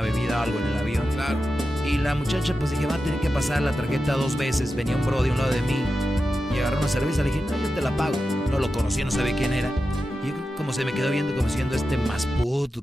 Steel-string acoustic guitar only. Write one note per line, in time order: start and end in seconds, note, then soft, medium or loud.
0.00 0.12 G3 medium
0.00 0.13 B3 medium
0.00 0.12 D4 medium
0.00 0.11 G4 medium
0.13 0.45 G3 soft
0.13 0.45 B3 soft
0.13 0.45 D4 soft
0.13 0.44 G4 medium
0.45 0.95 G2 soft
0.45 0.94 G3 medium
0.45 0.95 B3 medium
0.45 0.95 D4 medium
0.45 0.95 G4 medium
0.94 1.26 E3 medium
0.94 1.27 A3 medium
0.94 1.27 D4 medium
0.94 1.27 F#4 medium
1.27 1.76 D3 medium
1.27 1.76 E3 medium
1.27 1.77 A3 medium
1.27 1.76 D4 medium
1.27 1.75 F#4 medium
1.76 2.25 A3 soft
1.76 2.25 D4 soft
1.76 2.25 F#4 medium
2.25 2.74 E3 medium
2.25 2.75 A3 medium
2.25 2.73 D4 medium
2.25 2.72 F#4 medium
2.73 3.06 A3 soft
2.73 3.06 D4 soft
2.73 3.05 F#4 medium
3.06 3.54 E3 medium
3.06 3.55 A3 medium
3.06 3.56 D4 medium
3.06 3.56 F#4 medium
3.55 3.87 E3 medium
3.55 3.88 A3 medium
3.55 3.88 D4 medium
3.55 3.88 F#4 medium
3.88 4.37 D3 medium
3.88 4.38 E3 medium
3.88 4.38 A3 medium
3.88 4.37 D4 medium
3.88 4.36 F#4 medium
4.37 4.86 A3 soft
4.37 4.87 D4 soft
4.37 4.87 F#4 soft
4.86 5.35 E3 medium
4.86 5.36 A3 medium
4.86 5.36 D4 medium
4.86 5.34 F#4 medium
5.35 5.68 A3 soft
5.35 5.67 D4 soft
5.35 5.67 F#4 medium
5.68 5.84 D3 medium
5.68 5.85 E3 medium
5.68 5.85 A3 medium
5.68 5.85 D4 medium
5.68 5.85 F#4 medium
5.85 6.48 G2 medium
5.85 6.50 D3 medium
5.85 6.49 G3 medium
5.85 6.50 B3 medium
5.85 6.51 D4 medium
5.85 6.50 G4 medium
6.50 6.99 G2 medium
6.50 6.99 D3 medium
6.50 7.00 G3 medium
6.50 6.99 B3 medium
6.50 6.98 D4 medium
6.50 6.97 G4 medium
6.99 7.47 G3 soft
6.99 7.48 B3 soft
6.99 7.49 D4 soft
6.99 7.48 G4 medium
7.48 7.97 G3 medium
7.48 7.97 B3 medium
7.48 7.97 D4 medium
7.48 7.96 G4 medium
7.97 8.29 G3 soft
7.97 8.29 B3 soft
7.97 8.28 D4 medium
7.97 8.28 G4 medium
8.29 8.79 D3 medium
8.29 8.77 G3 medium
8.29 8.78 B3 medium
8.29 8.79 D4 medium
8.29 8.79 G4 medium
8.78 9.11 G3 medium
8.78 9.11 B3 medium
8.78 9.11 D4 medium
8.78 9.12 G4 medium
9.11 9.61 G2 medium
9.11 9.61 D3 medium
9.11 9.61 G3 medium
9.11 9.61 B3 medium
9.11 9.60 D4 medium
9.11 9.59 G4 medium
9.60 10.08 G3 soft
9.60 10.09 B3 soft
9.60 10.10 D4 soft
9.60 10.10 G4 medium
10.10 10.59 G3 medium
10.10 10.59 B3 medium
10.10 10.58 D4 medium
10.10 10.57 G4 medium
10.58 10.91 G3 soft
10.58 10.91 B3 soft
10.58 10.91 D4 soft
10.58 10.90 G4 medium
10.92 11.42 G2 medium
10.92 11.41 D3 medium
10.92 11.40 G3 medium
10.92 11.41 B3 medium
10.92 11.41 D4 medium
10.92 11.41 G4 medium
11.40 11.73 E3 medium
11.40 11.73 A3 medium
11.40 11.74 D4 medium
11.40 11.74 F#4 medium
11.73 12.22 D3 medium
11.73 12.23 E3 medium
11.73 12.23 A3 medium
11.73 12.23 D4 medium
11.73 12.21 F#4 medium
12.22 12.44 A3 soft
12.22 12.44 D4 soft
12.22 12.44 F#4 soft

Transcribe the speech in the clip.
bebida o algo en el avión. Claro. Y la muchacha pues dije, va a tener que pasar la tarjeta dos veces. Venía un Brody a un lado de mí y agarró una cerveza. Le dije, no, yo te la pago. No lo conocía, no sabía quién era. Y yo creo que como se me quedó viendo como siendo este más puto,